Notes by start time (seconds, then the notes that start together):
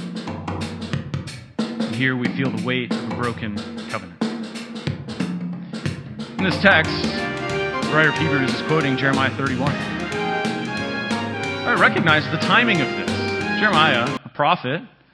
0.15 snare
0.27 floor tom
0.48 floor tom
0.60 snare, hi-hat pedal
0.80 snare
0.93 kick
1.14 kick
1.27 hi-hat pedal
1.59 snare
1.80 snare
1.92 hi-hat pedal
2.25 high tom
2.45 high tom
2.57 hi-hat pedal
2.91 snare
3.11 floor tom
3.23 hi-hat pedal
3.56 snare
3.77 snare
3.89 hi-hat pedal
4.21 snare
4.42 snare
4.54 snare, hi-hat pedal
4.74 snare
4.87 kick
5.08 snare
5.20 hi-hat pedal, high tom
5.41 high tom
5.53 mid tom
5.73 snare
5.85 kick, hi-hat pedal
6.06 mid tom
6.19 snare
6.39 floor tom
6.51 floor tom, hi-hat pedal
6.71 floor tom
6.83 D#2 D#3 G3 D4 F4, kick, ride
7.04 G3 A#3 D4, snare, ride
7.08 F4 G4 D5
7.16 C2 D#3 G3 D4 F4 G4, hi-hat pedal
7.37 A#3 D4 F4 G4 A#4 F5, ride
7.49 D2 D#3 G3 A#3 D4 F4 G4 A#4 D5 G5, kick, ride
7.72 C4 G#4 D5 F5 C6
7.82 D#2 D3 D#3 G3 A#3 D4 F4 G4 D5 F5 A#5, kick, snare, hi-hat pedal, ride
8.03 D3 G3 A#3 G4 D5 F5 A#5, ride
8.15 G2 G3 A#3 C#4 F4 G4 A#4 C#5 G5, kick, ride
8.27 F2
8.37 C#2 A#3 C#4 F4 G4 A#4 F5
8.48 F2 G3 A#3 C#4 F4 G4 A#4 C#5 G5, kick, snare, hi-hat pedal, ride
8.68 C3 G#3 A#3 E4, ride
8.80 E2 C3 A#3 E4 G#4, kick, ride
9.01 C3 G#3 A#3 E4
9.13 G#2 C3 A#3 E4 G#4, kick, snare, hi-hat pedal, ride
9.46 F2 F3 A#3 D#4 G#4, kick, ride
9.66 G#3 C4 D#4 G4 G#4 D#5, kick, crash
9.79 D#2 F3 A#3 D#4 G#4, hi-hat pedal
9.99 G#3 C4 D#4 F4 G#4 C5 F5, ride
10.11 D2 F3 A#3 C4 D#4 G#4 C5 G5, kick, ride
10.32 D#3 G#3 A#3 G4, muted upright bass stroke
10.44 C2 F3 A#3 D#4 G#4, kick, snare, hi-hat pedal, ride
10.65 C#3 F3 G#3 F4 C5 C#5 G#5, ride
10.77 A#1 C#3 A#3 C#4 G#4 C5, kick, ride
10.99 muted upright bass stroke
11.10 G#1 C#3 F3 A#3 C4 C#4 G#4 C5 C#5 F5 A#5, kick, snare, hi-hat pedal, ride
11.31 B3 C#4 G4 B4 F#5 G5
11.43 G1 D#3 B3 C#4 G4, kick, ride
11.76 A1 D#3 B3 C#4 G4, hi-hat pedal, mid tom
11.86 mid tom
11.97 mid tom
12.08 G#1 C3 G#3 A#3 C4 G4 A#4, kick, crash
12.31 G3 C4 D#4 G4 A#4 D#5
12.41 C2 C3 G#3 A#3 C4 G4 A#4, kick, snare, hi-hat pedal, ride
12.63 G3 C4 D#4 F4 A#4 C5 F5
12.73 D#2 G#3 C4 G4 A#4, kick, ride
12.95 muted upright bass stroke
13.06 G2 G#3 C4 D#4 G4 A#4 C5 G5, kick, snare, hi-hat pedal, ride
13.28 ride
13.39 F2 C3 D#3 F3 G#3 C4 D#4 F4 G#4 C5 D#5 G#5, kick, ride
13.60 C3 D#3 G#3 F4 C5 D#5 G#5
13.72 G#2 F3 G#3 C4 D#4 F4 G#4 C5 F5, kick, snare, hi-hat pedal, ride
13.94 ride
14.04 A#2 D3 F3 G#3 A#3 C4 D4 G#4 D5 F5 C6, kick, ride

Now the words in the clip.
And here we feel the weight of a broken covenant. In this text, the writer of Hebrews is quoting Jeremiah 31. I recognize the timing of this. Jeremiah, a prophet,